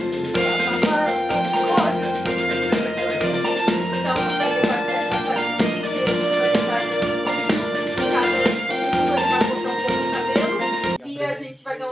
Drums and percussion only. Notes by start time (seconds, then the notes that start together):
0.11 snare
0.23 snare
0.35 kick, snare, crash
0.48 snare
0.59 snare
0.71 snare
0.83 kick, snare
1.07 snare
1.30 kick, snare
1.43 snare
1.54 snare
1.66 snare
1.77 kick, snare
2.02 snare
2.14 snare
2.25 kick, snare
2.37 snare
2.50 snare
2.61 snare
2.72 kick, snare
2.97 snare
3.09 snare
3.21 kick, snare
3.33 snare
3.44 snare
3.56 snare
3.68 kick, snare
3.80 snare
3.92 snare
4.04 snare
4.15 kick, snare
4.28 snare
4.40 snare
4.64 kick, snare
4.88 snare
5.00 snare
5.12 kick, snare
5.24 snare
5.36 snare
5.59 kick, snare
5.83 snare
5.95 snare
6.07 kick, snare
6.19 snare
6.31 snare
6.43 snare
6.55 kick, snare
6.79 snare
6.91 snare
7.02 kick, snare
7.26 snare
7.38 snare
7.49 kick, snare
7.74 snare
7.86 snare
7.98 kick, snare
8.10 snare
8.22 snare
8.34 snare
8.45 kick, snare
8.69 snare
8.82 snare
8.93 kick, snare
9.05 snare
9.17 snare
9.29 snare
9.41 kick, snare
9.54 snare
9.66 snare
9.78 snare
9.89 kick, snare
10.01 snare
10.12 snare
10.36 kick, snare
10.60 snare
10.72 snare
10.84 kick, snare